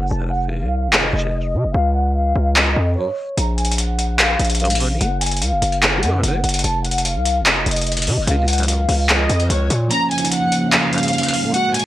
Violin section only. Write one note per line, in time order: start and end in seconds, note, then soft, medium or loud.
0.11 0.29 A5 loud
0.32 0.49 F#5 medium
0.52 0.90 F5 medium
0.93 1.70 D#5 medium
1.74 1.92 F5 loud
1.95 2.12 F#5 medium
2.15 2.54 F5 medium
2.56 2.94 D#5 medium
2.97 3.14 C#5 medium
3.37 3.55 A#5 loud
3.58 3.75 G#5 medium
3.78 4.17 F#5 medium
4.19 4.97 F5 medium
5.01 5.18 F#5 loud
5.21 5.39 G#5 medium
5.42 5.80 F5 medium
5.83 6.60 F#5 medium
6.64 6.82 A5 loud
6.85 7.02 F#5 medium
7.05 7.43 F5 loud
7.46 8.23 D#5 medium
8.27 8.45 F5 loud
8.48 8.65 F#5 medium
8.68 9.07 F5 medium
9.09 9.47 D#5 medium
9.50 9.68 C#5 medium
9.91 10.08 A#5 loud
10.11 10.29 G#5 medium
10.32 10.70 F#5 medium
10.72 11.50 F5 medium
11.54 11.72 F#5 loud
11.74 11.84 G#5 medium